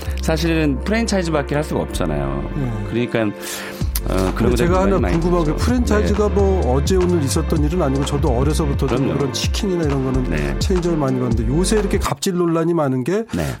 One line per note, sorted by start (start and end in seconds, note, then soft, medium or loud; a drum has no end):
0.00 1.90 C5 medium
0.06 1.92 C2 medium
0.06 3.78 G3 medium
0.06 3.77 D4 medium
0.06 3.78 F4 medium
0.06 1.92 A#4 medium
0.46 cross-stick medium
1.93 2.88 F1 medium
1.93 3.79 A4 medium
1.93 3.79 C5 medium
2.33 cross-stick medium
2.64 cross-stick medium
3.81 4.50 G1 loud
3.81 5.67 G3 medium
3.81 5.67 A#3 medium
3.81 5.67 F4 medium
3.81 7.52 A4 medium
3.81 11.27 C5 medium
3.81 kick loud
3.81 closed hi-hat medium
4.20 cross-stick medium
4.20 closed hi-hat medium
4.28 clap loud
4.44 kick medium
4.51 5.12 G1 medium
4.51 closed hi-hat soft
4.67 kick loud
4.75 closed hi-hat medium
4.98 kick loud
5.14 5.59 F1 medium
5.14 clap loud
5.14 closed hi-hat medium
5.22 closed hi-hat medium
5.45 closed hi-hat soft
5.61 6.38 D2 loud
5.68 7.54 F3 medium
5.68 11.27 D4 medium
5.68 7.54 E4 medium
5.68 kick loud
5.68 closed hi-hat medium
6.08 kick medium
6.08 cross-stick medium
6.08 closed hi-hat medium
6.15 clap loud
6.39 7.03 D2 medium
6.39 cross-stick medium
6.39 closed hi-hat soft
6.62 closed hi-hat medium
6.86 kick loud
7.01 7.35 G2 medium
7.01 clap loud
7.01 closed hi-hat medium
7.09 closed hi-hat medium
7.33 8.26 C2 loud
7.33 closed hi-hat soft
7.48 cross-stick medium
7.56 9.42 G3 medium
7.56 11.27 F4 medium
7.56 9.42 A#4 medium
7.56 kick loud
7.56 closed hi-hat medium
7.95 cross-stick medium
7.95 closed hi-hat medium
8.03 clap loud
8.19 kick medium
8.26 8.87 C2 medium
8.26 closed hi-hat soft
8.42 kick loud
8.50 closed hi-hat medium
8.73 kick loud
8.89 clap loud
8.89 closed hi-hat medium
8.97 closed hi-hat medium
9.20 closed hi-hat soft
9.44 12.05 G3 medium
9.44 12.05 A4 medium
9.44 kick loud
9.44 closed hi-hat medium
9.83 kick medium
9.83 cross-stick medium
9.83 closed hi-hat medium
9.91 clap loud
10.14 10.62 F1 medium
10.14 cross-stick medium
10.14 closed hi-hat soft
10.38 closed hi-hat medium
10.61 10.78 A1 medium
10.61 kick loud
10.77 10.98 D1 medium
10.77 clap loud
10.77 closed hi-hat medium
10.85 closed hi-hat medium
11.08 closed hi-hat soft
11.24 cross-stick soft
11.31 12.01 G1 loud
11.31 12.05 A#3 medium
11.31 12.05 F4 medium
11.31 12.05 C5 medium
11.31 kick loud
11.31 closed hi-hat medium
11.71 cross-stick medium
11.71 closed hi-hat medium
11.78 clap loud
11.94 kick medium
12.02 12.05 G1 medium
12.02 closed hi-hat soft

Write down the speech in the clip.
사실은 프랜차이즈밖에 할 수가 없잖아요. 네. 그러니까 어, 그런 제가 하나 궁금한 게 프랜차이즈가 네. 뭐 어제 오늘 있었던 일은 아니고 저도 어려서부터 그런 치킨이나 이런 거는 네. 체인점을 많이 봤는데 요새 이렇게 갑질 논란이 많은 게 네.